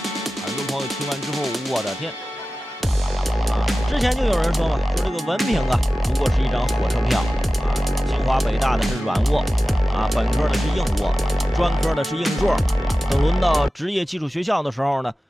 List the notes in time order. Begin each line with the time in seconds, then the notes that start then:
Already playing: C#3 A3 F#4 A4
0.04 snare, closed hi-hat
0.15 snare
0.26 kick, snare, closed hi-hat
0.37 snare
0.47 snare
0.58 snare, closed hi-hat
0.69 kick, snare, closed hi-hat
0.80 snare
0.90 snare, closed hi-hat
1.01 snare, closed hi-hat
1.12 kick, snare, closed hi-hat
1.23 snare
1.33 snare
1.44 snare
1.54 kick, snare, closed hi-hat
1.65 snare
1.76 snare, closed hi-hat
1.87 snare
2.83 F#1 C#3 A3 F#4 G#4, kick, closed hi-hat, crash
3.26 A1, closed hi-hat
3.47 closed hi-hat
3.69 snare, clap, closed hi-hat
3.90 E1
4.01 kick, closed hi-hat
4.12 closed hi-hat
4.33 F#1, closed hi-hat
4.44 closed hi-hat
4.54 closed hi-hat
4.65 A1
4.76 F#1
4.97 closed hi-hat
5.19 closed hi-hat
5.40 snare, clap, closed hi-hat
5.51 E1
5.72 E1, kick, closed hi-hat
5.83 closed hi-hat
6.04 kick, closed hi-hat
6.15 F#1, closed hi-hat
6.26 F#1, kick, closed hi-hat
6.69 A1, closed hi-hat
6.90 closed hi-hat
7.12 snare, clap, closed hi-hat
7.33 E1
7.44 kick, closed hi-hat
7.54 closed hi-hat
7.76 F#1, closed hi-hat
7.87 closed hi-hat
7.97 closed hi-hat
8.08 A1
8.19 F#1
8.40 closed hi-hat
8.51 F#1
8.62 closed hi-hat
8.83 snare, clap, closed hi-hat
9.15 A1, kick, closed hi-hat
9.26 closed hi-hat
9.37 F#1
9.47 A1, kick, closed hi-hat
9.58 closed hi-hat
9.69 F#1 A4, kick, closed hi-hat
10.12 A1, closed hi-hat
10.33 closed hi-hat
10.54 snare, clap, closed hi-hat
10.76 E1
10.87 kick, closed hi-hat
10.97 closed hi-hat
11.19 F#1, closed hi-hat
11.30 closed hi-hat
11.40 closed hi-hat
11.51 A1
11.62 F#1
11.83 closed hi-hat
12.04 closed hi-hat
12.26 snare, clap, closed hi-hat
12.37 E1
12.58 E1, kick, closed hi-hat
12.69 closed hi-hat
12.90 kick, closed hi-hat
13.01 F#1, closed hi-hat
13.12 F#1, kick, closed hi-hat
13.54 A1, closed hi-hat